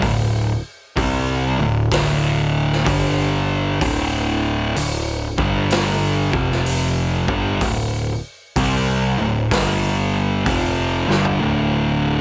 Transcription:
0.02 picked electric bass D1, distorted electric guitar D2 A2, kick, open hi-hat
0.96 picked electric bass C2, distorted electric guitar C3 G3 C4, kick, open hi-hat
1.58 picked electric bass D1, distorted electric guitar D2 A2
1.91 picked electric bass D1, distorted electric guitar D2 A2 D3, kick, snare, open hi-hat
2.73 snare
2.85 picked electric bass G1, distorted electric guitar G2 D3 G3, kick, open hi-hat
3.80 picked electric bass D1, distorted electric guitar D2 A2 D3, kick, open hi-hat
4.76 picked electric bass D1, distorted electric guitar D2 A2, open hi-hat
5.37 picked electric bass G1, distorted electric guitar G2 D3 G3, kick
5.71 snare, open hi-hat
6.33 picked electric bass F1, distorted electric guitar F2 C3 F3, kick
6.52 snare
6.66 open hi-hat
7.28 picked electric bass G1, distorted electric guitar G2 D3 G3, kick
7.61 picked electric bass D1, distorted electric guitar D2 A2, kick, open hi-hat
8.56 picked electric bass C2, distorted electric guitar C3 G3 C4, kick, open hi-hat
9.19 picked electric bass D1, distorted electric guitar D2 A2
9.51 picked electric bass G1, distorted electric guitar G2 D3 G3, kick, snare, open hi-hat
10.46 picked electric bass F1, distorted electric guitar F2 C3 F3, kick, open hi-hat
11.07 picked electric bass G1, distorted electric guitar G2 D3 G3, snare
11.25 floor tom
11.40 picked electric bass D1, distorted electric guitar D2 A2 D3

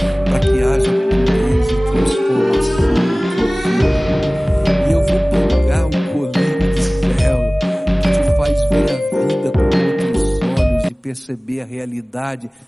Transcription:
Already playing: analog synth bass G1, vibraphone D5, riser
0.00 snare, closed hi-hat
0.26 snare
0.42 vibraphone G4, kick, closed hi-hat
0.84 snare, closed hi-hat
1.11 analog synth bass G1, snare
1.26 vibraphone A4, snare, closed hi-hat
1.52 kick
1.69 analog synth bass G1, closed hi-hat
1.94 felt piano G3 D4 F4 A#4, snare
2.11 vibraphone G4, closed hi-hat
2.35 felt piano G3 D4 F4 A#4
2.54 analog synth bass F1, closed hi-hat
2.78 analog synth bass G1, felt piano G3 D4 F4 A#4, kick
2.96 snare, closed hi-hat
3.23 snare
3.38 analog synth bass D1, felt piano G3 D4 F4 A#4, closed hi-hat
3.65 snare
3.78 analog synth bass G1, felt piano D3 G3, kick, closed hi-hat, crash, impact
3.82 felt piano F4 A#4, vibraphone D#5
4.07 snare
4.23 closed hi-hat
4.48 analog synth bass G1, kick
4.65 vibraphone D5, snare, closed hi-hat
4.90 kick
5.08 analog synth bass G1, snare, closed hi-hat
5.32 felt piano G3 D4 F4 A#4, snare
5.49 analog synth bass C2, felt piano G3 D4 F4 D5, vibraphone C5, closed hi-hat
5.74 kick
5.92 snare, closed hi-hat
6.34 vibraphone A#4, snare, closed hi-hat
6.59 analog synth bass G1, snare
6.76 snare, closed hi-hat
7.03 snare
7.18 vibraphone D#5, kick, closed hi-hat
7.61 snare, closed hi-hat
7.87 analog synth bass G1, snare
8.03 vibraphone D5, snare, closed hi-hat
8.28 kick
8.45 analog synth bass G1, closed hi-hat
8.70 felt piano G3 D4 F4 A#4, snare
8.87 vibraphone C5, closed hi-hat
9.12 felt piano G3 D4 F4 A#4
9.30 closed hi-hat
9.54 felt piano G3 D4 F4 A#4, kick
9.72 vibraphone A#4, snare, closed hi-hat
9.98 snare
10.14 analog synth bass G1, felt piano G3 D4 F4 A#4, closed hi-hat
10.41 snare
10.57 analog synth bass G1, vibraphone D#5, kick, closed hi-hat
10.84 snare

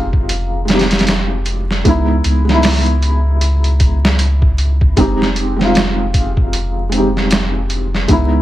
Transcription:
Already playing: sub bass F1, felt piano G#3 C4 D#4 F4 G4
0.13 kick
0.29 closed hi-hat
0.65 felt piano G#3 C4, closed hi-hat
0.70 felt piano D#4 G4, snare
0.79 snare, closed hi-hat
0.91 snare, closed hi-hat
0.99 snare, closed hi-hat
1.07 snare, closed hi-hat
1.46 closed hi-hat
1.71 snare
1.85 sub bass C#2, felt piano G#3 B3 D#4 E4, kick, closed hi-hat
2.24 sub bass C#2, closed hi-hat
2.45 felt piano G#3 B3
2.49 felt piano D#4 E4, snare
2.63 snare, open hi-hat
2.86 closed hi-hat
3.02 closed hi-hat
3.41 closed hi-hat
3.64 closed hi-hat
3.80 kick, closed hi-hat
4.05 snare
4.19 closed hi-hat
4.42 kick
4.58 closed hi-hat
4.81 kick
4.97 sub bass F1, felt piano G#3 C4 D#4, kick, closed hi-hat
5.01 felt piano G4
5.22 snare
5.36 closed hi-hat
5.56 felt piano G#3 C4
5.61 felt piano D#4 F4, snare
5.75 snare, closed hi-hat
6.14 kick, closed hi-hat
6.37 kick
6.53 closed hi-hat
6.89 felt piano G#3 C4, closed hi-hat
6.95 felt piano D#4 G4
7.17 snare
7.31 snare, closed hi-hat
7.70 closed hi-hat
7.94 snare
8.08 sub bass C#2, felt piano G#3 B3 D#4, kick, closed hi-hat
8.12 felt piano E4

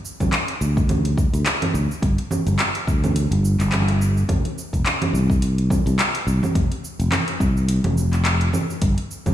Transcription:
0.05 cabasa
0.20 fretless electric bass G1, kick, closed hi-hat, low conga, cabasa
0.33 clap, closed hi-hat, cabasa
0.48 closed hi-hat
0.61 fretless electric bass D2, cabasa
0.77 kick, cabasa
0.89 closed hi-hat, low conga, cabasa
1.05 closed hi-hat
1.18 kick, cabasa
1.33 fretless electric bass D2, closed hi-hat, cabasa
1.46 clap, closed hi-hat, cabasa
1.62 closed hi-hat, low conga
1.74 fretless electric bass D2, cabasa
1.91 cabasa
2.02 fretless electric bass G1, kick, closed hi-hat, cabasa
2.18 closed hi-hat
2.31 low conga, cabasa
2.47 fretless electric bass G1, closed hi-hat, cabasa
2.59 clap, closed hi-hat, cabasa
2.75 closed hi-hat
2.87 fretless electric bass D2, kick, cabasa
3.04 closed hi-hat, low conga, cabasa
3.16 closed hi-hat, cabasa
3.31 fretless electric bass G1, closed hi-hat
3.45 cabasa
3.59 fretless electric bass G1, clap, closed hi-hat, cabasa
3.72 clap, closed hi-hat, low conga, cabasa
3.88 closed hi-hat
4.01 cabasa
4.17 cabasa
4.29 fretless electric bass F1, kick, closed hi-hat, low conga, cabasa
4.45 closed hi-hat
4.58 cabasa
4.73 fretless electric bass F1, kick, closed hi-hat, cabasa
4.86 clap, closed hi-hat, cabasa
5.02 closed hi-hat, low conga
5.13 fretless electric bass C2, cabasa
5.30 kick, cabasa
5.42 closed hi-hat, cabasa
5.58 closed hi-hat
5.70 kick, low conga, cabasa
5.86 fretless electric bass C2, closed hi-hat, cabasa
5.99 clap, closed hi-hat, cabasa
6.15 closed hi-hat
6.27 fretless electric bass C2, cabasa
6.43 low conga, cabasa
6.55 fretless electric bass F1, kick, closed hi-hat, cabasa
6.72 closed hi-hat
6.85 cabasa
6.99 fretless electric bass F1, closed hi-hat, cabasa
7.12 clap, closed hi-hat, low conga, cabasa
7.28 closed hi-hat
7.40 fretless electric bass C2, kick, cabasa
7.57 cabasa
7.69 closed hi-hat, cabasa
7.84 fretless electric bass F1, closed hi-hat, low conga
7.98 cabasa
8.13 clap, closed hi-hat, cabasa
8.25 clap, closed hi-hat, cabasa
8.41 closed hi-hat
8.53 low conga, cabasa
8.70 cabasa
8.82 fretless electric bass G1, kick, closed hi-hat, cabasa
8.98 closed hi-hat
9.11 cabasa
9.26 fretless electric bass G1, kick, closed hi-hat, low conga, cabasa

